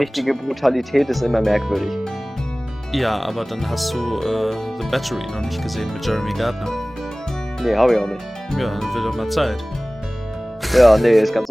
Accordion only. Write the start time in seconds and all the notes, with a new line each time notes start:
0.84 A3
0.99 B3
1.14 C4
1.45 D4
1.75 C4
2.07 B3
2.38 B3
2.85 A3
3.00 B3
3.30 A3
3.46 B3
3.62 E4
3.91 D4
4.21 E4
4.51 B3
4.82 A3
4.89 F#3
4.98 G3
5.29 A3
5.43 C#4
5.51 C#4
5.59 B3
5.75 B3
5.90 C#4
6.05 D4
6.35 E4
6.68 D4
6.99 D4
7.13 E4
7.29 F#4
7.61 G4
7.90 F#4
8.19 A3
8.36 B3
8.51 D4
8.82 D4
9.12 D4
9.42 B3
9.58 G3
9.73 A3
10.66 A3 B3
10.74 A3
10.81 B3
10.96 C4
11.26 D4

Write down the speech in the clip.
richtige Brutalität ist immer merkwürdig. Ja, aber dann hast du äh, The Battery noch nicht gesehen mit Jeremy Gardner. Nee, habe ich auch nicht. Ja, dann wird doch mal Zeit. Ja, nee, ist ganz